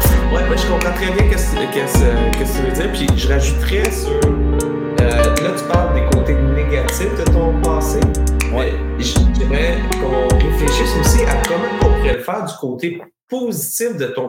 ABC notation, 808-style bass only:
X:1
M:4/4
L:1/16
Q:"Swing 16ths" 1/4=79
K:Cm
V:1 name="808-style bass" clef=bass
A,,,6 A,,,2 z2 A,,,6 | C,,6 C,,2 z2 C,,2 z2 C,,2 | C,,6 B,,,4 C,,6 | A,,,6 A,,,3 _C,, A,,,2 z2 A,,,2 |]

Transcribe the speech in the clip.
Oui, ouais, je comprends très bien qu'est-ce que tu veux dire. Puis je rajouterais sur. Euh, là, tu parles des côtés négatifs de ton passé. Ouais. J'aimerais qu'on réfléchisse aussi à comment on pourrait le faire du côté positif de ton